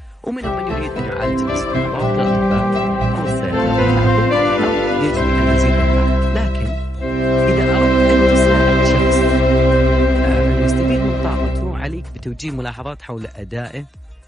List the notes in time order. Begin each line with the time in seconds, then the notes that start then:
0.43 C2 E3 G3 G4 C5 E5 G5
0.69 C2 A3 A4 E5 A5
0.94 C2 B3 B4 E5 B5
1.21 C2 C4 E4 C5 E5 C6
1.47 C2 D4 D5 E5 D6
1.73 C2 C4 C5 E5 C6
1.99 A#1 G3 D4 G4 E5 G5
2.25 A#1 C4 E5
2.50 A#1 A#3 E5
2.75 A#1 C4 E5
3.01 A#1 E5
3.25 A#1 E5
3.51 A1 F3 A3 F4 A4 C5 F5 A5
3.78 B3 B4 B5
4.04 C4 C5 C6
4.31 G1 G3 D4 B4 D5 F5 D6
4.58 A3 A4 A5
4.87 B3 B4 B5
5.16 C2 C4 E4 C5 E5 C6
7.00 C2 G3 C4 E4 G4 C5 E5